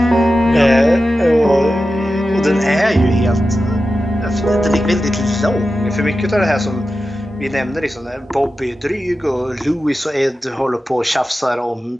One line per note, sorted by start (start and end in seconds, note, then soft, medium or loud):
0.00 2.95 D#2 soft
0.00 0.14 B3 medium
0.11 1.46 A#3 soft
0.11 1.40 G4 soft
0.11 1.40 C#5 soft
0.11 1.40 A#5 soft
1.44 2.95 G3 soft
1.44 2.92 G4 soft
1.44 2.93 C#5 soft
1.44 2.93 A#5 soft
2.95 7.57 G#1 soft
2.95 7.57 D#2 soft
2.95 7.57 G#3 soft
4.44 8.86 G#4 soft
4.44 8.87 B4 soft
4.44 8.88 D#5 soft